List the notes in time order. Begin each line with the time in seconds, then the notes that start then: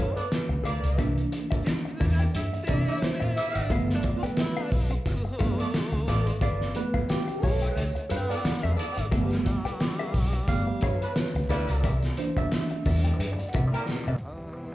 Already playing: G2 A4 B4 C#5 F5
0.14 B3 A4 B4 D5, muted hollow-body jazz guitar stroke, closed hi-hat
0.32 snare, closed hi-hat
0.49 D2, muted hollow-body jazz guitar stroke
0.64 D2 A#3 G4 A4 B4 D5 F5, closed hi-hat
0.83 C#2, muted hollow-body jazz guitar stroke, closed hi-hat
0.98 C2 E3 A#3 D4 A#4 D5 E5, kick, closed hi-hat
1.18 closed hi-hat
1.32 muted hollow-body jazz guitar stroke, closed hi-hat
1.51 A#4 D5 E5, muted fingered electric bass stroke, kick, closed hi-hat
1.66 muted hollow-body jazz guitar stroke, snare, closed hi-hat
1.85 muted hollow-body jazz guitar stroke
2.00 E2 A#4 D5 E5, kick, open hi-hat
2.19 A#4 D5 G5, closed hi-hat
2.34 G2 E5, muted hollow-body jazz guitar stroke, closed hi-hat
2.53 muted hollow-body jazz guitar stroke, closed hi-hat
2.67 C3 E3 A#3 D4 A#4 D5 E5, kick, closed hi-hat
2.87 A#3 G4 E5, muted hollow-body jazz guitar stroke, closed hi-hat
2.98 C#5, muted hollow-body jazz guitar stroke
3.02 C5, muted fingered electric bass stroke, snare, closed hi-hat
3.20 A#2 A#4 D5 E5, closed hi-hat
3.36 A#3 G4 E5, muted hollow-body jazz guitar stroke, closed hi-hat
3.55 G#1, muted hollow-body jazz guitar stroke, closed hi-hat
3.70 G1 F3 A3 B3 A4 B4 F5, kick, closed hi-hat
3.90 muted hollow-body jazz guitar stroke, snare
4.03 D5, muted hollow-body jazz guitar stroke, kick, closed hi-hat
4.23 A4 B4 G5, muted fingered electric bass stroke, closed hi-hat
4.37 muted hollow-body jazz guitar stroke, snare, closed hi-hat, tambourine
4.57 A4 B4 F5
4.71 B1, muted hollow-body jazz guitar stroke, kick, open hi-hat, tambourine
4.91 muted hollow-body jazz guitar stroke, closed hi-hat
5.05 G1, muted hollow-body jazz guitar stroke, kick, closed hi-hat, tambourine
5.25 muted hollow-body jazz guitar stroke
5.39 G2 F3 A3 B3 A4 B4 F5, kick, closed hi-hat, tambourine
5.58 B3 A4 D5, muted hollow-body jazz guitar stroke, closed hi-hat
5.74 snare, closed hi-hat, tambourine
5.92 D2, muted hollow-body jazz guitar stroke, closed hi-hat
6.07 A1 B3 A4 B4 D5 F5, snare, closed hi-hat, tambourine
6.26 G#1, muted hollow-body jazz guitar stroke, closed hi-hat
6.41 G1 A4 B4 D5 F5, kick, closed hi-hat, tambourine
6.61 snare
6.74 F3 A3 B3 B4, muted hollow-body jazz guitar stroke, closed hi-hat, tambourine
6.94 A4 B4 F5, muted fingered electric bass stroke, kick, closed hi-hat
7.09 G4, muted hollow-body jazz guitar stroke, snare, closed hi-hat, tambourine
7.28 muted hollow-body jazz guitar stroke, closed hi-hat
7.42 B1 A4 B4 C#5 F5, kick, open hi-hat, tambourine
7.62 A4 B4 G5, closed hi-hat
7.76 D2, muted hollow-body jazz guitar stroke, closed hi-hat, tambourine
7.95 muted hollow-body jazz guitar stroke, closed hi-hat
8.09 G2 A4 B4 F5, closed hi-hat, tambourine
8.29 B3 A4 B4 D5 G5, closed hi-hat
8.44 muted hollow-body jazz guitar stroke, muted fingered electric bass stroke, snare, closed hi-hat, tambourine
8.63 F2 A4 B4 F5
8.77 B3 A4 D5, muted hollow-body jazz guitar stroke, closed hi-hat, tambourine
8.97 G#1, muted hollow-body jazz guitar stroke, closed hi-hat
9.11 G1 F3 A3 B3 A4 B4 F5, kick, closed hi-hat
9.31 muted hollow-body jazz guitar stroke, snare, closed hi-hat
9.45 muted hollow-body jazz guitar stroke, kick, closed hi-hat, tambourine
9.65 A4 B4 G5, muted fingered electric bass stroke, closed hi-hat
9.80 muted hollow-body jazz guitar stroke, snare, closed hi-hat, tambourine
9.99 A4 B4 F5, closed hi-hat
10.14 B1, muted hollow-body jazz guitar stroke, kick, open hi-hat, tambourine
10.33 muted hollow-body jazz guitar stroke, closed hi-hat
10.48 G1 F3 A3 B3 F5, muted hollow-body jazz guitar stroke, kick, closed hi-hat, tambourine
10.67 muted hollow-body jazz guitar stroke
10.81 G2 A4 B4 C#5 F5, kick, closed hi-hat, tambourine
11.01 F3 D4 B4, muted hollow-body jazz guitar stroke, closed hi-hat
11.15 B4, snare, closed hi-hat, tambourine
11.35 D2, muted hollow-body jazz guitar stroke, closed hi-hat
11.49 D2 G3 E4 A4 B4 D5 F5, snare, closed hi-hat, tambourine
11.69 C#2, muted hollow-body jazz guitar stroke, closed hi-hat
11.84 C2 A#4 D5 E5, kick, closed hi-hat
12.02 snare, closed hi-hat
12.17 E3 A#3 D4 C5, muted hollow-body jazz guitar stroke, closed hi-hat
12.37 A#4 D5 E5, muted fingered electric bass stroke, kick, closed hi-hat
12.52 muted hollow-body jazz guitar stroke, snare, closed hi-hat, tambourine
12.70 muted hollow-body jazz guitar stroke, closed hi-hat
12.86 E2 A#4 D5 E5, kick, open hi-hat, tambourine
13.04 A#4 D5 G5, closed hi-hat
13.19 G2, muted hollow-body jazz guitar stroke, closed hi-hat, tambourine
13.39 muted hollow-body jazz guitar stroke, closed hi-hat
13.53 C3 A#4 D5 E5, kick, closed hi-hat, tambourine
13.73 G3 E4 A#4 D5 G5, closed hi-hat
13.88 muted hollow-body jazz guitar stroke, snare, tambourine
14.07 C3 A#4 D5 E5